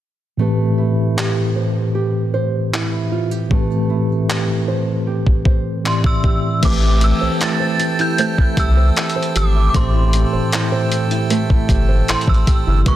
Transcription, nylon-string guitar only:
0.39 3.50 A3 medium
0.78 2.72 E4 medium
1.17 1.94 G4 medium
1.56 2.33 C5 medium
1.95 3.11 G4 medium
2.34 4.68 C5 medium
2.73 3.89 E4 medium
3.12 3.31 F4 medium
3.31 4.28 G4 medium
3.51 6.62 A3 medium
3.90 5.84 E4 medium
4.29 5.07 G4 medium
4.68 5.45 C5 medium
5.07 6.23 G4 medium
5.46 6.63 C5 medium
5.85 6.82 E4 medium
6.24 7.01 G4 medium
6.63 8.17 A3 medium
6.63 7.20 C5 medium
6.82 7.39 E4 medium
7.02 7.78 G4 medium
7.21 7.59 C5 medium
7.41 7.98 E4 medium
7.60 8.18 C5 medium
7.80 8.56 G4 medium
7.99 8.37 E4 medium
8.18 9.73 A3 medium
8.18 8.76 C5 medium
8.38 8.95 E4 medium
8.58 9.34 G4 medium
8.77 9.15 C5 medium
8.96 9.53 E4 medium
9.16 9.74 C5 medium
9.35 10.12 G4 medium
9.55 9.93 E4 medium
9.74 11.29 A3 medium
9.74 10.32 C5 medium
9.94 10.51 E4 medium
10.13 10.90 G4 medium
10.33 10.71 C5 medium
10.53 11.10 E4 medium
10.72 11.29 C5 medium
10.91 11.68 G4 medium
11.11 11.49 E4 medium
11.30 12.86 A3 medium
11.30 11.87 C5 medium
11.50 12.07 E4 medium
11.69 12.46 G4 medium
11.89 12.26 C5 medium
12.08 12.65 E4 medium
12.28 12.86 C5 medium
12.47 12.94 G4 medium
12.67 12.94 E4 medium
12.86 12.95 G#3 medium
12.86 12.95 B4 medium

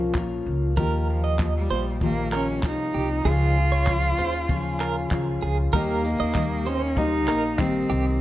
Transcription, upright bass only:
0.00 0.15 C2 medium
0.15 0.44 A#1 medium
0.46 0.75 C#2 medium
0.77 1.66 D#2 loud
1.70 2.63 A#1 medium
2.63 2.92 C2 medium
2.95 3.23 C2 medium
3.25 4.14 C#2 loud
4.18 5.07 D#2 medium
5.11 5.40 C#2 medium
5.43 5.71 C#2 medium
5.73 6.16 D#2 loud
6.20 7.28 D#2 medium
7.28 7.86 A#1 medium
7.90 8.18 C2 medium

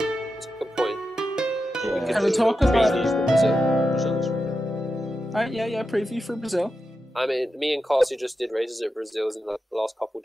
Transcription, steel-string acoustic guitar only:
2.62 3.23 C#3 medium
2.62 3.26 F3 medium
2.62 3.26 B3 medium
2.62 3.02 C#4 medium
2.62 3.27 F4 medium
3.04 3.25 C#4 medium
3.27 6.96 C3 medium
3.32 7.02 E3 medium
3.37 7.07 G3 medium
3.42 7.12 C4 medium
3.47 7.16 E4 medium

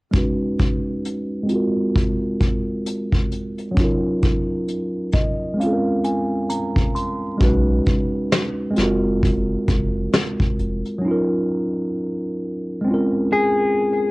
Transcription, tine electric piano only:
0.11 1.42 G#3 medium
0.11 1.50 C#4 medium
0.11 1.50 D#4 medium
0.16 1.51 F#4 medium
0.16 1.52 B4 medium
1.43 3.70 G#3 medium
1.43 3.71 C4 medium
1.50 3.73 F4 medium
1.50 3.75 F#4 medium
1.56 3.76 A#4 medium
3.71 5.52 F#3 medium
3.71 5.54 C#4 medium
3.77 5.55 D#4 medium
3.77 5.57 F4 medium
3.84 5.59 A#4 medium
5.14 5.56 D#5 medium
5.54 7.35 G#3 medium
5.54 7.36 C4 medium
5.60 7.38 C#4 medium
5.60 7.39 F4 medium
5.60 6.02 F5 medium
5.67 5.71 A4 medium
5.73 7.44 A#4 medium
6.05 6.47 G#5 medium
6.50 6.92 A#5 medium
6.95 7.38 C6 medium
7.38 8.69 G#3 medium
7.38 8.76 C#4 medium
7.38 8.77 D#4 medium
7.42 8.78 F#4 medium
7.42 8.79 B4 medium
8.70 10.97 G#3 medium
8.70 10.99 C4 medium
8.77 11.00 F4 medium
8.77 11.02 F#4 medium
8.83 11.03 A#4 medium
10.98 12.80 F#3 medium
10.98 12.81 C#4 medium
11.05 12.83 D#4 medium
11.05 12.84 F4 medium
11.11 12.86 A#4 medium
12.81 14.11 G#3 medium
12.81 14.11 C4 medium
12.87 14.11 C#4 medium
12.87 14.11 F4 medium
12.94 14.11 A#4 medium

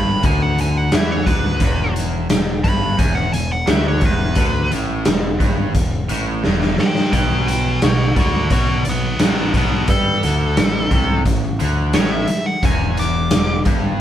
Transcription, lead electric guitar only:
0.00 0.23 B5 medium
0.26 0.42 G#5 medium
0.42 0.59 F#5 medium
0.61 0.77 G#5 medium
0.77 0.93 F#5 medium
0.95 1.11 E5 medium
1.12 1.28 C#5 medium
1.26 1.94 B4 medium
2.64 2.98 B5 medium
2.99 3.15 G#5 medium
3.15 3.32 F#5 medium
3.32 3.50 G#5 medium
3.52 3.69 F#5 loud
3.70 3.86 E5 medium
3.88 4.04 C#5 medium
4.06 4.71 B4 medium
6.80 7.12 B4 medium
6.80 7.12 G5 medium
7.13 7.45 B4 medium
7.13 7.47 G5 loud
7.47 7.79 B4 medium
7.47 7.81 G5 medium
7.84 8.15 F#4 medium
7.84 8.17 D5 medium
8.20 8.50 F#4 medium
8.20 8.52 D5 medium
8.52 8.84 F#4 medium
8.52 8.86 D5 medium
8.89 9.19 D#4 medium
8.89 9.21 B4 medium
9.23 9.54 D#4 medium
9.23 9.55 B4 medium
9.57 9.87 D#4 medium
9.57 9.89 B4 medium
9.90 11.23 A4 medium
11.95 12.12 C#5 medium
12.12 12.46 E5 medium
12.46 12.65 F#5 medium
12.65 12.98 G#5 loud
12.99 13.65 D6 loud

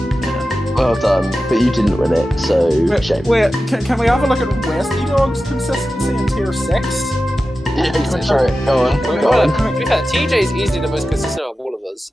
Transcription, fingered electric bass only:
0.11 0.42 C2 medium
0.51 0.73 G1 medium
0.78 1.00 C2 medium
1.05 1.49 B1 medium
1.60 1.82 B1 medium
1.87 2.23 C2 medium
2.31 2.62 D2 medium
2.70 2.92 C2 medium
2.98 3.20 A1 medium
3.25 3.47 C2 medium
3.53 3.75 C3 medium
3.80 4.02 C2 medium
4.08 4.43 C2 medium
4.51 4.82 C2 medium
4.91 5.12 F#1 medium
5.18 5.40 C2 medium
5.45 5.89 A#1 medium
6.00 6.22 C2 medium
6.28 6.63 C2 medium
6.71 7.02 B1 medium
7.11 7.39 G1 medium
7.39 7.60 B1 medium
7.66 7.88 B1 medium
7.93 8.15 C2 medium
8.21 8.43 B1 medium
8.48 8.92 C2 medium
8.92 9.14 D2 medium
9.31 9.53 C2 medium
9.59 9.81 C3 loud
9.86 10.08 C2 medium
10.13 10.35 E2 medium
10.41 10.63 B1 medium
10.68 11.04 C2 medium
11.12 11.34 D2 medium

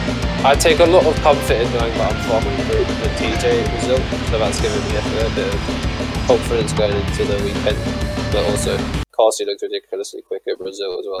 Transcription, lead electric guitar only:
0.00 0.23 A#4 medium
0.23 0.39 D5 loud
0.38 0.70 E5 loud
0.70 0.84 D5 medium
0.85 1.02 D5 loud
1.02 1.48 C5 medium
1.94 2.11 E5 loud
2.11 2.39 F5 loud
2.40 2.56 F5 loud
2.56 2.71 E5 loud
2.71 3.18 D5 loud
3.19 3.51 F5 loud
3.52 3.95 F5 loud
7.09 7.40 A4 medium
7.39 7.70 C#5 loud
7.71 7.82 C#5 loud
7.82 8.16 D5 loud
8.17 8.75 D5 medium

